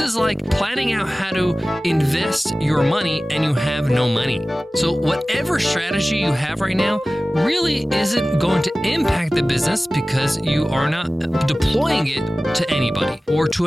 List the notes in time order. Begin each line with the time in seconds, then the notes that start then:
0.18 G1 B4
0.47 G3 B3 D4 A4
0.75 D2 G4
1.08 G3 B3 D4
1.32 C#5
1.36 A1
1.63 A3 C#4 A4
1.67 E4
1.90 E2 G4
2.20 A3 C#4 E4 A4
2.45 A1 A4
2.77 A3 C#4 E4 B4
3.01 C#5
3.05 A1
3.34 A3 C#4 E4
3.57 D5
3.62 D2
3.89 A3 D4 F#4 B4
4.16 A1 A4
4.48 A3 D4 F#4
4.74 D2 B4
5.06 A3 D4 F#4
5.34 A1 A4
5.64 A3 D4 F#4
5.91 D2 D5
6.21 A3 D4 F4
6.48 A1
6.78 A3 D4 F4 C5
7.05 G1 A#4
7.35 A#3 D4 G4
7.62 D2
7.90 A#3 D4 G4 C5
8.17 D2 D5
8.48 A3 D4 F4 A#4
8.75 A#1 A4
9.04 A3 D4 F4 G4
9.31 A1 F4
9.61 A3 D4 F4
9.90 G1 A4
10.18 A1 A3 C#4 E4
10.47 A1 D5
10.75 A3 C4 E4
11.03 E2
11.33 A3 C4 E4 C5
11.54 A#4
11.60 D2 A4
11.88 A3 D4 F#4
12.16 A1 A4
12.38 D5
12.44 A3 D4 F#4 C5
12.71 G1 D5
13.01 A#3 D4 G4 C5
13.28 G1 A#4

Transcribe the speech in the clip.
is like planning out how to invest your money and you have no money. So, whatever strategy you have right now really isn't going to impact the business because you are not deploying it to anybody or to